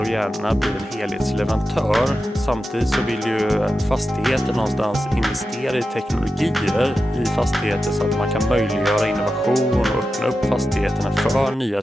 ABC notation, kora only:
X:1
M:4/4
L:1/16
Q:"Swing 16ths" 1/4=104
K:none
V:1 name="Kora"
z ^G,2 G, ^B, z ^F z G,2 B, F z G,2 G, | ^B, z ^F z ^G,2 B, F z G,2 G, B, z F z | ^G,2 ^B, ^F z G,2 G, B, z F z G,2 B, F | ^G,2 ^B, ^F z G,2 G, B, z F z G,2 B, F |
z ^G,2 G, ^B, z ^F z G,2 B, F z G,2 G, |]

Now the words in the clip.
och gärna bli en helhetsleverantör. Samtidigt så vill ju fastigheten någonstans investera i teknologier i fastigheten så att man kan möjliggöra innovation och öppna upp fastigheterna för nya